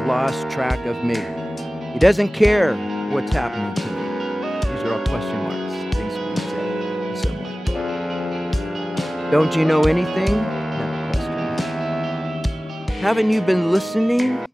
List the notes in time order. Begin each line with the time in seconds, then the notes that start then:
Already playing: D#2 D#3 A#3 G4 A#4 C#5 E5
0.06 C#4
0.28 G4, closed hi-hat
0.50 E4
0.70 E2 C#4, kick, closed hi-hat
0.93 E4
1.12 D#3 A#3 G4 C#5 E5, finger snap, closed hi-hat
1.37 C#4
1.57 G4, closed hi-hat
1.81 E4
2.01 C#4, kick, closed hi-hat
2.24 E4
2.44 G#2 F#3 G#3 B3 D#4 F#4 G#4 A#4 F#5, kick, closed hi-hat
2.68 F#4
2.90 A#4
3.11 F#4
3.31 A#2 B3, kick, closed hi-hat
3.53 A#4
3.76 F#2 G#3 B3 D#4 G#4 A#4 B4 C#5, snare, closed hi-hat
3.98 F#4
4.20 A#4
4.42 F#4 D#5
4.62 G2 B3 C#5, kick, closed hi-hat
4.85 A#4
5.06 F#2 E3 F#3 F#4 G#4 A#4 E5, kick, closed hi-hat
5.14 B4
5.29 E4
5.50 G#4
5.73 E4
5.92 G#2 B3 B4, kick, closed hi-hat
6.15 G#4
6.36 F#3 F#4 G#4 A#4 B4 C#5, snare, closed hi-hat
6.44 B4
6.59 E4
6.81 G#4
7.02 E4
7.23 B3, kick, closed hi-hat
7.45 G#4
7.65 F2 D3 F3 A#3 F4 G#4 C5 C#5, kick, closed hi-hat
7.75 D5
7.88 D4
8.10 G#4
8.31 D4
8.53 G2 A#3, kick, closed hi-hat
8.75 G#4
8.96 F2 F3 F4 G#4 C5 D5, snare, closed hi-hat
9.00 C5
9.19 D4
9.41 G#4
9.63 D4 D#5
9.83 E2 A#3, kick, closed hi-hat
9.88 C#5
10.07 G#4
10.26 D#2 D#3 G3 A#3 C#4 E4 G4 C#5 E5, kick, closed hi-hat
10.51 E4
10.72 G4
10.93 E4
11.14 E2 C#4, kick, closed hi-hat
11.18 D#5
11.38 G4
11.57 D#3 A#3 G4 C#5 D#5 E5, snare, closed hi-hat
11.66 E5
11.81 E4
12.04 G4
12.25 E4
12.44 C#4, kick, closed hi-hat
12.69 G4
12.87 G#2 G#3 D#4 A#4 B4 F#5, kick, crash
13.11 F#4
13.32 B3 D#5, closed hi-hat
13.56 F#4
13.75 A#4, closed hi-hat
14.00 F#4
14.18 A#2 G#3 D#4 G#4 B4 D#5 F#5, finger snap, closed hi-hat
14.42 F#4